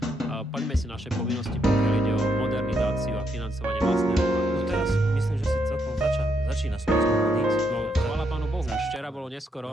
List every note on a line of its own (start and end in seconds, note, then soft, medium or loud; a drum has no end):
0.02 hi-hat pedal medium
0.02 mid tom medium
0.20 mid tom medium
0.56 snare soft
0.74 kick medium
0.93 floor tom soft
1.10 floor tom loud
1.10 hi-hat pedal medium
1.29 snare soft
1.46 1.64 C#2 medium
1.46 floor tom medium
1.64 2.69 G#1 medium
1.64 3.15 G3 medium
1.64 3.15 A#3 medium
1.64 3.16 C4 medium
1.64 3.15 D#4 medium
1.64 kick medium
1.64 crash medium
2.18 2.70 C5 medium
2.18 closed hi-hat soft
2.73 3.77 C2 medium
2.73 3.60 D#5 medium
2.73 kick soft
2.73 open hi-hat soft
3.27 closed hi-hat soft
3.64 4.14 C#5 medium
3.80 4.67 D#2 medium
3.80 4.89 F#3 medium
3.80 4.89 A#3 medium
3.80 4.89 C#4 medium
3.80 4.89 F4 medium
3.80 kick soft
3.80 open hi-hat soft
4.16 4.68 C5 medium
4.16 kick medium
4.16 ride medium
4.71 4.88 G1 medium
4.71 5.22 A#4 medium
4.71 open hi-hat soft
4.89 5.39 G#1 medium
4.89 kick soft
4.89 open hi-hat soft
5.43 5.93 D2 medium
5.43 5.95 C5 medium
5.43 closed hi-hat soft
5.79 open hi-hat soft
5.97 6.66 C#2 medium
5.97 6.85 D#5 medium
5.97 kick soft
5.97 open hi-hat soft
6.52 closed hi-hat medium
6.70 6.87 F2 medium
6.88 7.05 D2 medium
6.88 7.56 F3 medium
6.88 7.56 G#3 medium
6.88 7.56 A#3 medium
6.88 7.57 D#4 medium
6.88 7.40 C#5 medium
6.88 open hi-hat soft
7.06 7.74 G#1 medium
7.06 kick soft
7.06 open hi-hat soft
7.44 7.93 C5 medium
7.59 closed hi-hat medium
7.78 7.95 F2 medium
7.95 8.13 G2 medium
7.95 8.47 A#4 medium
7.95 kick medium
7.95 ride medium
8.15 8.65 C2 medium
8.67 8.96 C3 medium
8.67 closed hi-hat medium
8.72 8.96 F#5 medium